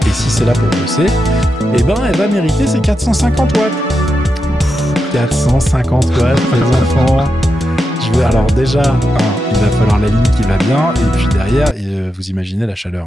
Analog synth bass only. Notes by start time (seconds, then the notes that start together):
0.19 A1
0.37 A1
0.55 A1
1.07 A1
1.25 A1
1.60 A2
1.78 A1
1.96 A1
2.49 A1
2.66 A2
3.02 D2
3.19 D2
3.37 D2
3.90 D2
4.08 D2
4.43 D1
4.60 D2
4.78 D2
5.31 D2
5.49 D1
5.84 E2
6.02 E2
6.19 E2
6.72 E2
6.90 E2
7.25 E1
7.43 E2
7.61 E2
8.14 E2
8.31 E1
8.66 B1
8.84 B1
9.02 B1
9.55 B1
9.72 B1
10.07 F#1
10.25 B1
10.43 F#1
10.95 B1
11.13 B1
11.49 A1
11.66 A1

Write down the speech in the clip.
Et si c'est là pour bosser, eh ben, elle va mériter ses 450 watts. 450 watts, les enfants. Je vais, alors déjà, hein, il va falloir la ligne qui va bien, et puis derrière, euh, vous imaginez la chaleur.